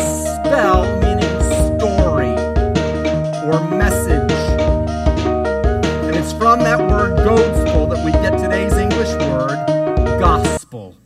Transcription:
Already playing: D#2 D#4 D#5
0.06 D#3, closed hi-hat
0.16 closed hi-hat
0.25 D#5 F5, closed hi-hat
0.35 C#2
0.44 D#3 D#4 D#5, closed hi-hat
0.64 D#4 F#4
0.74 D#2, kick
0.83 A#4 D#5, closed hi-hat
1.02 D#2 G#4 F#5, kick, closed hi-hat
1.21 D#3 A#4 D#5, snare, closed hi-hat
1.40 D#2 D#4, kick
1.51 D#4, cross-stick
1.60 D#2 D#3, kick, closed hi-hat
1.79 D#5 F5, open hi-hat
1.98 D#2 D#3 D#4 D#5, kick, closed hi-hat
2.17 D#4 F#4
2.37 A#4 D#5, closed hi-hat
2.56 D#2 G#4 F#5, kick, closed hi-hat
2.75 D#3 A#4 D#5, snare, closed hi-hat
2.85 cross-stick
2.94 D#4, closed hi-hat
3.05 D#4, cross-stick
3.14 D#3, closed hi-hat
3.24 closed hi-hat
3.33 D#5 F5, closed hi-hat
3.52 D#3 D#4 D#5, closed hi-hat
3.71 D#4 F#4
3.82 D#2, kick
3.91 A#4 D#5, closed hi-hat
4.10 D#2 G#4 F#5, kick, closed hi-hat
4.29 D#3 A#4 D#5, snare, closed hi-hat
4.48 D#2 D#4, kick
4.59 D#4, cross-stick
4.67 D#2 D#3, kick, closed hi-hat
4.86 D#5 F5, open hi-hat
5.06 D#2 D#3 D#4 D#5, kick, closed hi-hat
5.16 snare
5.25 D#4 F#4
5.44 C#2 A#4 D#5, closed hi-hat
5.64 D#2 G#4 F#5, kick, closed hi-hat
5.82 D#3 A#4 D#5, snare, closed hi-hat
6.02 D#4, closed hi-hat
6.12 D#4, cross-stick
6.21 D#3, closed hi-hat
6.32 closed hi-hat
6.41 D#5 F5, closed hi-hat
6.51 C#2
6.60 D#3 D#4 D#5, closed hi-hat
6.79 D#4 F#4
6.89 D#2, kick
6.98 A#4 D#5, closed hi-hat
7.17 D#2 G#4 F#5, kick, closed hi-hat
7.37 D#3 A#4 D#5, snare, closed hi-hat
7.56 D#2 D#4, kick
7.66 D#4, cross-stick
7.75 D#2 D#3, kick, closed hi-hat
7.94 D#5 F5, open hi-hat
8.14 D#2 D#3 D#4 D#5, kick, closed hi-hat
8.33 D#4 F#4
8.52 A#4 D#5, closed hi-hat
8.71 D#2 G#4 F#5, kick, closed hi-hat
8.91 D#3 A#4 D#5, snare, closed hi-hat
9.10 D#4, closed hi-hat
9.20 D#4, cross-stick
9.29 D#3, closed hi-hat
9.39 closed hi-hat
9.48 D#5 F5, closed hi-hat
9.67 D#3 D#4 D#5, closed hi-hat
9.87 D#4 F#4
9.97 D#2, kick
10.06 A#4 D#5, closed hi-hat
10.25 D#2 G#4 F#5, kick, closed hi-hat
10.44 D#3 A#4 D#5, snare, closed hi-hat

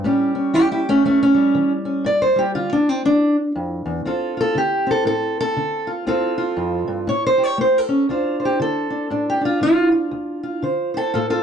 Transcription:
0.04 A2 G3 C#4 G4
0.35 C#4
0.54 E3 E4 G4
0.72 E4 G4
0.89 A3 C#4
1.04 E2 A3 C#4
1.23 C#4
1.34 G3
1.55 E3
1.85 C#4
2.04 G2 D5
2.22 C5
2.36 G3 G4
2.55 D3 F4
2.73 D4
2.89 C4
3.05 D3 D4
3.55 F2
3.86 E2
4.05 D2 C4 F4 A4
4.37 F4 A4
4.55 D3 G4
4.87 C4
4.91 A4
5.05 A2 A4
5.41 A4
5.57 D3
5.87 F4
6.07 D2 C4 F4 A4
6.38 F4
6.57 F2
6.88 G2
7.07 A2 C#5
7.27 C5
7.38 G4
7.44 C#5
7.58 A3 C5
7.78 A4
7.89 C#4
8.09 D2 D4 F4 C5
8.40 C5
8.45 G4
8.60 D3 A4
8.90 D4
9.10 A2 D4
9.30 G4
9.41 D4
9.45 F4
9.61 D3 F4
9.92 F4
10.11 D2
10.43 F4
10.62 D3 C5
10.94 A4 C5
11.14 A2 F4 A4
11.30 F4 A4

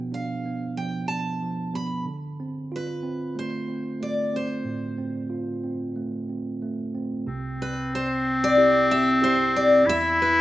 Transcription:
Already playing: B2 F3 B3
0.12 D4 F5
0.45 B3
0.77 F3 G5
1.08 B3 A5
1.42 F3
1.74 B3 B5
2.05 D3
2.40 C4
2.72 F4 B4
3.03 C4
3.35 A3 C5
3.68 C4
4.00 A3 D5
4.33 C4 C5
4.65 A2
4.98 C4
5.30 F4
5.64 C4
5.96 A3
6.29 C4
6.62 A3
6.94 C4
7.27 C2 C3 C4
7.62 B4
7.95 C5
8.44 D5
8.57 C4 E4 G4
8.91 E5
9.22 C4 E4 G4 C5
9.56 D5
9.86 E2 E4 E5
10.22 B4

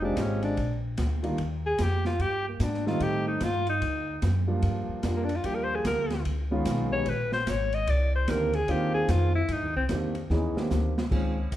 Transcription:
Already playing: F1
0.02 G#3 C4 D4 D#4 F4 G4
0.17 G#1, kick, snare, hi-hat pedal, ride
0.21 C#4
0.42 D4, ride
0.57 A#1, kick, ride
0.97 D2, kick, snare, hi-hat pedal, ride
1.23 D#3 G3 A#3 D4 F4, ride
1.38 D#2, kick, ride
1.66 G#4
1.78 F2 G4, kick, snare, hi-hat pedal, ride
2.05 F4, snare
2.19 G2 G4, kick, ride
2.48 A#3
2.60 G#2 D4, kick, snare, hi-hat pedal, ride
2.74 snare
2.86 D#3 G3 A3 C4 D#4 F4, snare
3.00 A2 G4, kick, ride
3.28 D#4
3.40 G2 F4, kick, snare, hi-hat pedal, ride
3.67 D#4, ride
3.82 D2, kick, ride
4.22 F#2, kick, snare, hi-hat pedal, ride
4.47 F3 G3 A#3 D4 F4
4.62 G2, kick, ride
4.89 muted upright bass stroke
5.03 F2 F3 G3 A#3 D4 F4, kick, snare, hi-hat pedal, ride
5.16 A#3
5.24 D4
5.29 ride
5.36 F4
5.44 D#2 F3 G3 A#3 D4 G4, kick, ride
5.55 A#4
5.64 C5
5.76 G#4
5.85 D2 A#4, kick, snare, hi-hat pedal, ride
6.10 snare, ride
6.25 C#2, kick, ride
6.51 D#3 G#3 B3 C#4 F4
6.65 B1, kick, snare, hi-hat pedal, ride
6.91 D#3 G#3 B3 C#4 G4 C#5
7.06 A#1 B4, kick, ride
7.32 C5, snare
7.47 G#1 C#5, kick, snare, hi-hat pedal, ride
7.72 D#5, ride
7.87 C2 D5, kick, ride
8.16 C5
8.28 D2 D#3 A#3 C4 D4 G4 A#4, kick, snare, hi-hat pedal, ride
8.53 G#4, ride
8.68 D#2 D#3 A#3 C4 D4 F4 G4, kick, ride
8.94 G#4
9.08 F2 F4, kick, snare, hi-hat pedal, ride
9.35 E4
9.48 G2, kick, ride
9.52 D#4
9.62 D#2
9.76 C2 C4
9.89 E2 D#3 A#3 C4 D4 G4, kick, snare, hi-hat pedal, ride
10.15 ride
10.30 D#2 E3 B3 C#4 D#4 G#4, snare
10.55 D#3 A#3 C4 D4 G4, muted upright bass stroke, snare
10.70 D2, snare, hi-hat pedal
10.98 snare
11.11 C#2 D#3 G#3 C4 C#4 F4, kick, crash
11.52 C2, kick, hi-hat pedal, ride

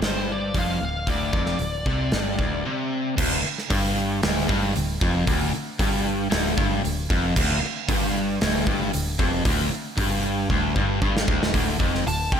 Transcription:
0.02 G1 G2 C5, snare, open hi-hat
0.32 D5
0.54 F1 F2, kick, open hi-hat
0.59 F5
0.81 D1 D2 F5
1.07 D1 D2 D5, kick, open hi-hat
1.33 F1 F2, kick
1.46 snare
1.59 D1 D2, open hi-hat
1.86 C2 C3, kick
2.12 G1 G2, snare, open hi-hat
2.39 D1 D2, kick
2.65 C3
3.17 D1 D2, kick, crash
3.43 muted overdriven electric guitar stroke, muted picked electric bass stroke
3.58 snare
3.70 G1 G2, kick, open hi-hat
4.23 D1 D2, snare, open hi-hat
4.49 G1 G2, kick
4.76 D1 D2, open hi-hat
5.01 F1 F2, kick
5.27 D1 D2, kick, open hi-hat
5.55 muted overdriven electric guitar stroke, muted picked electric bass stroke
5.79 G1 G2, kick, open hi-hat
6.30 D1 D2, snare, open hi-hat
6.57 G1 G2, kick
6.84 D1 D2, open hi-hat
7.10 F1 F2, kick
7.36 D1 D2, kick, crash
7.62 muted overdriven electric guitar stroke, muted picked electric bass stroke
7.89 G1 G2, kick, open hi-hat
8.41 D1 D2, snare, open hi-hat
8.66 G1 G2, kick
8.93 D1 D2, open hi-hat
9.19 F1 F2, kick
9.45 D1 D2, kick, open hi-hat
9.72 muted overdriven electric guitar stroke, muted picked electric bass stroke
9.97 G1 G2, kick, open hi-hat
10.49 D1 D2, kick
10.76 G1 G2, kick
11.02 G1 G2, kick
11.17 snare
11.28 D1 D2, kick
11.43 snare
11.54 D1 D2, kick, open hi-hat
11.79 F1 F2, kick
11.95 snare
12.07 D1 D2 A5, open hi-hat
12.32 C2 C3 G5, kick

